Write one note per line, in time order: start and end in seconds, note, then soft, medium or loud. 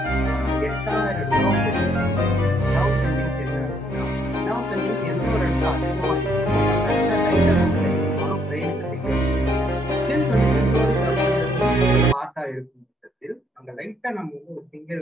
0.00 1.25 C3 soft
0.00 1.16 D#4 soft
0.00 1.21 G4 soft
0.00 1.32 A#4 soft
0.00 0.12 D5 medium
0.00 0.24 F5 medium
0.04 0.40 C2 medium
0.04 0.40 C3 medium
0.04 0.46 D#4 medium
0.04 0.15 F5 medium
0.24 0.34 A#4 medium
0.24 0.45 D5 medium
0.24 0.47 D5 medium
0.45 0.63 G3 medium
0.45 0.55 D#4 medium
0.45 0.63 D#4 medium
0.45 0.89 G4 medium
0.45 0.55 G4 medium
0.45 0.55 A#4 medium
0.45 0.56 A#4 soft
0.45 0.67 D#5 medium
0.45 0.57 D#5 medium
0.68 0.89 D5 medium
0.68 0.74 F5 medium
0.68 0.78 F5 medium
0.88 1.05 G3 medium
0.88 0.96 D#4 medium
0.88 1.05 D#4 medium
0.88 1.31 F4 medium
0.88 0.97 G4 medium
0.88 0.98 A#4 medium
0.88 0.98 D#5 medium
0.88 0.94 G5 medium
0.88 1.11 G5 medium
1.13 1.67 G#2 medium
1.17 1.69 D#4 soft
1.22 1.71 G4 soft
1.27 1.38 G4 medium
1.27 1.73 C5 soft
1.31 1.67 G#1 medium
1.31 1.68 G#2 medium
1.31 1.48 G3 medium
1.31 1.48 C4 medium
1.31 1.39 D#4 medium
1.31 1.74 D#4 medium
1.31 1.40 C5 medium
1.31 1.51 G5 medium
1.31 1.37 A#5 loud
1.31 1.42 A#5 loud
1.53 2.09 F2 medium
1.53 1.74 F5 medium
1.53 1.63 G#5 medium
1.53 1.73 G#5 medium
1.60 2.11 C#4 soft
1.65 2.06 F4 soft
1.69 1.81 C#4 medium
1.69 1.81 F4 medium
1.69 2.16 G#4 soft
1.73 2.10 F1 medium
1.73 2.10 F2 medium
1.73 1.90 F3 medium
1.73 1.90 C#4 medium
1.73 2.16 C#4 medium
1.73 1.82 G#4 medium
1.73 1.81 D#5 medium
1.73 1.79 G5 medium
1.73 1.84 G5 medium
1.95 2.52 G2 medium
1.95 2.17 C#5 medium
1.95 2.01 F5 medium
1.95 2.05 F5 medium
2.02 2.54 B3 soft
2.07 2.57 F4 soft
2.12 2.54 G4 soft
2.16 2.53 G1 medium
2.16 2.53 G2 medium
2.16 2.32 F3 medium
2.16 2.59 B3 medium
2.16 2.32 B3 medium
2.16 2.25 B3 medium
2.16 2.25 F4 medium
2.16 2.25 G4 soft
2.16 2.38 C5 medium
2.16 2.26 D#5 medium
2.16 2.23 D#5 medium
2.37 2.46 B4 medium
2.37 2.59 D5 medium
2.37 2.48 D5 medium
2.42 3.70 C3 soft
2.46 3.74 C4 soft
2.51 3.79 D#4 soft
2.51 3.84 G4 soft
2.59 2.96 C2 medium
2.59 2.96 C3 medium
2.59 3.45 C4 medium
2.59 3.02 A#4 medium
2.59 3.02 D5 medium
2.59 3.06 D5 medium
3.02 3.19 D#3 soft
3.02 3.10 C4 soft
3.02 3.19 C4 soft
3.02 3.10 D#4 soft
3.02 3.12 G4 soft
3.02 3.47 G4 soft
3.02 3.46 C5 soft
3.02 3.47 C5 medium
3.02 3.23 D#5 medium
3.26 3.35 D5 medium
3.46 3.67 D3 medium
3.46 3.64 D#3 soft
3.46 3.54 C4 soft
3.46 3.63 C4 soft
3.46 3.54 D#4 soft
3.46 3.54 G4 soft
3.46 3.67 C5 medium
3.68 5.00 C3 soft
3.68 3.75 F3 medium
3.68 3.77 A#4 soft
3.76 5.13 C4 soft
3.81 3.91 G#3 soft
3.81 5.09 D#4 soft
3.85 6.45 G4 soft
3.89 4.26 C2 medium
3.89 4.26 C3 medium
3.89 4.33 G3 medium
3.89 4.30 D#4 medium
4.33 4.78 G#3 medium
4.33 4.50 C4 soft
4.33 4.42 D#4 soft
4.33 4.49 D#4 soft
4.33 5.17 F4 medium
4.33 4.43 C5 medium
4.33 4.42 G5 soft
4.76 5.18 G3 medium
4.76 4.92 C4 soft
4.76 4.92 D#4 soft
4.76 4.85 D#4 soft
4.76 4.85 C5 soft
4.76 4.85 G5 soft
5.01 6.39 C3 medium
5.06 6.41 G3 soft
5.10 6.35 D#4 soft
5.15 5.54 C2 medium
5.15 5.54 C3 medium
5.15 5.60 F3 medium
5.15 6.02 D#4 medium
5.15 6.46 A#4 soft
5.19 5.54 C2 medium
5.61 5.71 D#3 medium
5.61 5.69 D#4 medium
5.61 5.78 D#4 medium
5.61 5.77 G4 medium
5.61 5.70 D#5 medium
5.61 5.70 G5 medium
5.82 5.92 F3 medium
6.02 6.13 D#3 medium
6.02 6.11 D#4 medium
6.02 6.20 D#4 medium
6.02 6.46 G4 medium
6.02 6.20 G4 medium
6.02 6.10 D#5 medium
6.02 6.12 G5 medium
6.25 7.24 G#2 medium
6.25 6.45 G3 loud
6.33 7.16 G#3 medium
6.33 7.28 D#4 medium
6.41 7.30 C5 medium
6.45 6.81 G#1 medium
6.45 6.82 G#1 medium
6.45 6.81 G#2 medium
6.45 6.88 G#3 loud
6.45 6.88 F4 medium
6.88 7.11 A#3 loud
6.88 7.04 C4 medium
6.88 7.72 D#4 medium
6.88 6.97 D#4 medium
6.88 7.04 G#4 medium
6.88 6.97 C5 medium
6.88 6.97 G#5 medium
7.10 7.67 F2 medium
7.10 7.31 G#3 loud
7.17 7.69 G#3 medium
7.22 7.72 C#4 medium
7.27 7.67 F1 medium
7.27 7.39 C#4 medium
7.27 7.74 C#5 medium
7.27 7.39 C#5 medium
7.31 7.67 F1 medium
7.31 7.67 F2 medium
7.31 7.53 G3 loud
7.31 7.48 C#4 medium
7.31 7.48 G#4 medium
7.31 7.42 G#5 medium
7.55 8.97 G2 medium
7.55 7.64 F3 medium
7.61 8.89 G3 soft
7.66 9.02 D4 soft
7.70 8.10 G1 medium
7.70 8.10 G2 medium
7.70 8.80 B3 medium
7.70 9.04 B4 soft
7.75 8.21 D#3 medium
8.17 8.61 D3 medium
8.17 8.33 B3 medium
8.17 8.26 B3 medium
8.17 8.33 G4 medium
8.17 8.26 D5 medium
8.17 8.27 G5 soft
8.61 8.71 D3 medium
8.61 8.76 B3 soft
8.61 8.69 B3 soft
8.61 8.76 G4 soft
8.61 8.69 D5 soft
8.61 8.69 G5 soft
8.83 10.13 C3 medium
8.83 8.93 F3 medium
8.90 10.18 G3 soft
8.95 10.22 D#4 soft
8.99 10.32 C5 soft
9.03 9.40 C2 medium
9.03 9.39 C3 medium
9.03 9.46 G3 medium
9.03 9.44 D#4 medium
9.46 9.68 G#3 medium
9.46 9.55 C4 medium
9.46 9.62 D#4 medium
9.46 10.31 F4 medium
9.46 9.62 G4 medium
9.46 9.54 D#5 medium
9.46 9.56 G5 soft
9.68 9.78 F3 medium
9.88 10.34 G3 loud
9.88 9.96 C4 medium
9.88 10.05 D#4 medium
9.88 10.04 G4 medium
9.88 9.96 D#5 medium
9.88 9.99 G5 medium
10.14 11.53 C3 medium
10.19 11.55 G3 medium
10.24 11.49 D#4 medium
10.28 10.74 D#4 medium
10.28 11.60 A#4 medium
10.32 10.68 C2 medium
10.32 10.68 C3 medium
10.32 10.53 F3 loud
10.54 10.63 D3 medium
10.74 10.94 D#3 loud
10.74 10.91 D#4 medium
10.74 10.84 D#4 medium
10.74 11.58 G4 loud
10.74 10.91 G4 medium
10.74 10.83 D#5 medium
10.74 10.83 G5 medium
10.95 11.16 F3 loud
11.16 11.38 G3 loud
11.16 11.26 D#4 medium
11.16 11.33 D#4 medium
11.16 11.33 G4 medium
11.16 11.25 D#5 medium
11.16 11.25 G5 medium
11.41 12.13 B2 medium
11.41 12.13 G#3 medium
11.50 12.13 D#4 medium
11.55 12.13 G#4 medium
11.55 12.13 G#4 loud
11.55 12.13 G#5 medium
11.60 12.13 B1 medium
11.60 12.13 B2 medium
11.60 11.70 G#3 loud
11.60 12.13 D#4 medium
11.60 12.13 D#5 medium
11.81 11.91 F#3 medium
12.02 12.12 F3 medium
12.02 12.13 D#4 medium
12.02 12.13 G#4 medium